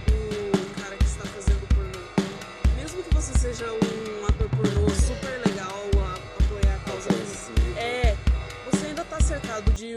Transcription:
0.08 kick loud
0.08 ride medium
0.31 snare soft
0.31 ride medium
0.54 snare loud
0.54 ride loud
0.77 snare soft
0.77 ride medium
1.01 kick loud
1.01 snare soft
1.01 ride loud
1.24 snare soft
1.24 ride medium
1.47 kick medium
1.47 snare soft
1.47 ride medium
1.70 kick loud
1.70 ride medium
1.94 ride medium
2.18 snare loud
2.18 ride loud
2.41 ride medium
2.64 kick loud
2.64 snare soft
2.64 ride loud
2.88 ride medium
3.12 kick medium
3.12 ride medium
3.35 kick loud
3.35 ride loud
3.59 ride medium
3.82 snare loud
3.82 ride loud
4.06 ride medium
4.29 kick loud
4.41 kick medium
4.53 mid tom medium
4.64 snare medium
4.76 floor tom loud
4.87 snare medium
4.99 kick loud
4.99 crash medium
5.23 snare soft
5.23 ride medium
5.46 snare loud
5.46 ride medium
5.70 ride medium
5.93 kick loud
5.93 ride loud
6.16 ride medium
6.40 kick medium
6.40 snare soft
6.40 ride medium
6.63 kick loud
6.63 ride loud
6.87 snare soft
6.87 ride medium
7.10 snare loud
7.10 ride loud
7.33 ride medium
7.57 kick loud
7.57 snare soft
7.57 ride loud
7.80 ride medium
8.04 kick medium
8.04 snare soft
8.04 ride medium
8.27 kick loud
8.27 ride loud
8.50 ride medium
8.73 snare loud
8.73 ride medium
8.97 ride medium
9.20 kick loud
9.20 ride loud
9.44 snare soft
9.44 ride medium
9.67 kick medium
9.67 ride medium

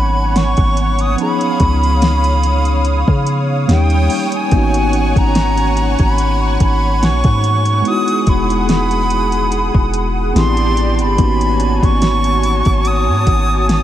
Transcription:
0.00 0.55 G#1 loud
0.00 1.13 F#3 medium
0.00 1.20 A#3 medium
0.00 1.14 B3 medium
0.00 1.15 C#4 medium
0.00 1.16 D#4 medium
0.00 3.65 C#5 medium
0.00 1.15 F#5 medium
0.00 1.15 G#5 medium
0.00 0.39 B5 loud
0.00 1.15 C#6 medium
0.36 1.03 C#6 loud
0.36 snare loud
0.36 closed hi-hat medium
0.57 1.16 G#1 loud
0.57 kick loud
0.57 closed hi-hat soft
0.77 closed hi-hat medium
0.99 1.19 D#6 medium
0.99 closed hi-hat medium
1.15 3.63 F3 medium
1.15 3.64 B3 medium
1.15 3.66 F5 medium
1.15 3.66 D#6 medium
1.15 closed hi-hat medium
1.19 3.65 C#4 medium
1.19 3.66 D#4 medium
1.19 3.40 B5 loud
1.23 3.67 G#4 medium
1.41 closed hi-hat medium
1.60 3.04 C#2 loud
1.60 kick loud
1.60 closed hi-hat medium
1.83 closed hi-hat soft
2.02 snare loud
2.02 closed hi-hat medium
2.24 closed hi-hat soft
2.43 closed hi-hat medium
2.65 closed hi-hat medium
2.85 closed hi-hat medium
3.08 3.66 C#3 loud
3.08 kick loud
3.27 closed hi-hat medium
3.67 4.08 D#2 loud
3.67 4.51 G3 medium
3.67 4.47 A#3 medium
3.67 4.51 C#4 medium
3.67 4.53 D#4 medium
3.67 4.51 C#5 medium
3.67 4.51 G5 medium
3.67 4.30 G5 loud
3.67 4.51 D#6 medium
3.67 snare loud
3.67 closed hi-hat medium
3.71 4.53 G4 medium
3.90 closed hi-hat soft
4.10 open hi-hat medium
4.32 5.20 G#5 loud
4.32 closed hi-hat medium
4.48 5.13 G#1 loud
4.48 7.79 A#3 medium
4.48 7.80 B3 medium
4.48 7.82 C#5 medium
4.48 7.82 F#5 medium
4.48 7.82 G#5 medium
4.48 7.82 C#6 medium
4.48 kick loud
4.48 closed hi-hat medium
4.52 7.81 C#4 medium
4.52 7.82 D#4 medium
4.56 7.83 F#4 medium
4.74 closed hi-hat medium
4.93 closed hi-hat medium
5.16 5.96 G#1 loud
5.16 6.00 A#5 loud
5.16 kick loud
5.16 closed hi-hat soft
5.35 snare loud
5.35 closed hi-hat medium
5.57 closed hi-hat medium
5.77 closed hi-hat medium
5.99 6.58 G#1 loud
5.99 6.57 B5 loud
5.99 kick medium
5.99 closed hi-hat medium
6.18 closed hi-hat medium
6.60 7.03 G#1 loud
6.60 7.06 B5 loud
6.60 kick loud
6.60 closed hi-hat medium
7.02 7.23 A#1 loud
7.02 7.89 C#6 loud
7.02 snare loud
7.02 closed hi-hat medium
7.24 7.83 G#2 loud
7.24 kick loud
7.24 closed hi-hat soft
7.44 closed hi-hat medium
7.65 closed hi-hat medium
7.82 10.29 G#3 medium
7.82 10.30 B3 medium
7.82 10.33 G#4 medium
7.82 10.33 F#5 medium
7.82 10.33 D#6 medium
7.82 closed hi-hat medium
7.86 10.31 D#4 medium
7.86 10.33 E4 medium
7.86 8.31 D#6 loud
7.90 10.33 F#4 medium
8.08 closed hi-hat medium
8.27 9.70 E1 loud
8.27 8.70 B5 medium
8.27 kick loud
8.27 closed hi-hat medium
8.50 closed hi-hat soft
8.69 10.07 B5 loud
8.69 snare loud
8.69 closed hi-hat medium
8.91 closed hi-hat medium
9.10 closed hi-hat medium
9.32 closed hi-hat medium
9.52 closed hi-hat medium
9.75 10.33 E1 loud
9.75 kick loud
9.94 closed hi-hat medium
10.34 11.01 A1 loud
10.34 11.16 B3 medium
10.34 11.18 C4 medium
10.34 11.19 D4 medium
10.34 11.19 E4 medium
10.34 11.18 G4 medium
10.34 11.18 D5 medium
10.34 13.83 A5 medium
10.34 11.18 C6 medium
10.34 10.94 C6 loud
10.34 snare loud
10.34 closed hi-hat medium
10.38 11.20 G4 medium
10.57 closed hi-hat soft
10.77 closed hi-hat medium
10.94 11.03 C6 medium
10.99 11.17 G1 loud
10.99 11.86 B5 loud
10.99 closed hi-hat medium
11.15 11.80 G#1 loud
11.15 13.83 A#3 medium
11.15 13.83 B3 medium
11.15 13.83 F#4 medium
11.15 13.83 C#5 medium
11.15 13.83 G#5 medium
11.15 kick loud
11.15 closed hi-hat medium
11.19 13.83 C#4 medium
11.19 13.83 D#4 medium
11.23 13.83 F#4 medium
11.41 closed hi-hat medium
11.60 closed hi-hat medium
11.83 12.63 G#1 loud
11.83 12.89 C#6 loud
11.83 kick loud
11.83 closed hi-hat soft
12.02 snare loud
12.02 closed hi-hat medium
12.24 closed hi-hat medium
12.43 closed hi-hat medium
12.65 13.09 G#1 loud
12.65 kick loud
12.65 closed hi-hat soft
12.85 13.70 D#6 loud
12.85 closed hi-hat medium
13.08 13.26 G#2 loud
13.27 13.83 G#1 loud
13.27 kick loud
13.27 closed hi-hat medium
13.69 13.83 D#6 loud
13.69 snare loud
13.69 closed hi-hat medium

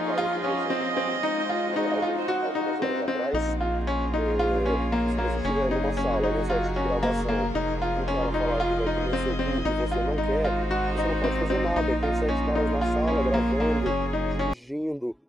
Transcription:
0.00 1.23 F3 medium
0.00 1.23 F4 medium
0.00 2.07 G#4 medium
0.08 2.07 D#5 medium
0.18 0.34 F4 medium
0.44 0.60 C#4 medium
0.70 0.86 C4 medium
0.97 1.13 C4 medium
1.23 2.28 G#3 medium
1.23 1.39 D#4 medium
1.49 1.65 F4 medium
1.64 2.28 F#4 medium
1.76 1.92 D#4 medium
1.85 2.29 D#4 medium
2.02 2.18 F4 medium
2.18 2.29 C5 medium
2.28 2.44 F#4 medium
2.55 2.71 D#4 medium
2.82 2.98 C4 medium
3.08 3.23 C4 medium
3.33 5.41 A#1 medium
3.33 6.28 A#3 medium
3.33 3.50 D#4 medium
3.55 5.44 F4 medium
3.61 3.76 F4 medium
3.61 10.50 G#4 medium
3.87 4.03 C#4 medium
4.14 4.29 D#4 medium
4.29 6.29 C#5 medium
4.39 4.55 F4 medium
4.66 4.81 C#4 medium
4.92 5.08 A#3 medium
5.18 5.34 A#3 medium
5.44 7.52 F#1 medium
5.44 7.55 F#3 medium
5.44 5.60 C#4 medium
5.71 5.87 D#4 medium
5.97 6.13 C#4 medium
5.97 7.55 F#4 medium
6.23 6.39 D#4 medium
6.39 8.39 A#4 medium
6.50 6.65 F4 medium
6.76 6.92 C#4 medium
7.03 7.18 A#3 medium
7.29 7.44 A#3 medium
7.55 9.63 F1 medium
7.55 9.65 F3 medium
7.55 7.71 D#4 medium
7.82 7.97 F4 medium
7.82 9.65 F4 medium
8.08 8.23 C#4 medium
8.34 8.50 D#4 medium
8.40 10.44 D#5 medium
8.60 8.76 F4 medium
8.87 9.02 D#4 medium
9.13 9.29 C4 medium
9.39 9.55 C4 medium
9.65 11.73 G#1 medium
9.65 11.76 G#3 medium
9.65 9.81 D#4 medium
9.91 10.07 F4 medium
10.03 12.60 D#4 medium
10.18 10.34 D#4 medium
10.31 11.76 F#4 medium
10.31 11.75 C5 medium
10.44 10.60 F4 medium
10.71 10.86 F#4 medium
10.98 11.13 D#4 medium
11.24 11.39 C4 medium
11.50 11.66 C4 medium
11.76 13.84 A#1 medium
11.76 14.54 A#3 medium
11.76 11.92 D#4 medium
11.90 13.86 F4 medium
12.03 12.18 F4 medium
12.29 12.44 C#4 medium
12.37 14.54 C#5 medium
12.55 12.71 D#4 medium
12.69 14.54 G#4 medium
12.81 12.97 F4 medium
13.08 13.23 C#4 medium
13.34 13.50 A#3 medium
13.60 13.76 A#3 medium
13.86 14.54 F#1 medium
13.86 14.54 F#3 medium
13.86 14.02 C#4 medium
14.13 14.29 D#4 medium
14.38 14.54 C#4 medium
14.38 14.54 F#4 medium

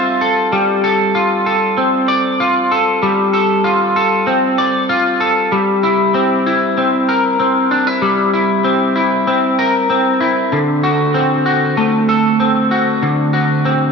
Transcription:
0.00 0.51 G3 medium
0.00 1.77 C4 medium
0.00 1.15 F4 medium
0.00 0.21 A4 soft
0.00 0.58 E5 medium
0.21 0.83 A4 medium
0.52 3.02 G3 medium
0.84 1.45 A4 medium
1.15 2.39 F4 soft
1.46 2.70 A4 soft
1.77 4.26 C4 medium
2.08 4.57 D5 medium
2.40 3.63 F4 medium
2.71 3.32 A4 medium
3.02 5.51 G3 medium
3.33 3.95 A4 soft
3.64 4.88 F4 medium
3.96 5.19 A4 soft
4.27 6.14 C4 medium
4.58 5.58 D5 soft
4.89 5.58 F4 medium
5.20 5.58 A4 soft
5.52 8.01 G3 medium
5.83 6.45 E4 soft
6.14 6.77 C4 medium
6.46 7.71 E4 medium
6.77 7.39 C4 medium
7.09 9.58 A#4 medium
7.40 8.64 C4 medium
7.71 7.87 D4 medium
7.87 8.32 E4 soft
8.02 10.52 G3 medium
8.34 8.94 E4 soft
8.64 9.27 C4 medium
8.96 10.19 E4 soft
9.27 9.89 C4 medium
9.59 10.59 A#4 medium
9.90 10.86 C4 medium
10.21 10.58 E4 soft
10.52 13.02 D3 medium
10.84 11.45 F#4 medium
11.14 12.39 C4 medium
11.46 12.70 F#4 medium
11.77 13.92 A3 medium
12.09 13.92 A4 medium
12.40 13.64 C4 medium
12.71 13.32 F#4 medium
13.02 13.92 D3 medium
13.33 13.92 F#4 medium
13.65 13.92 C4 medium

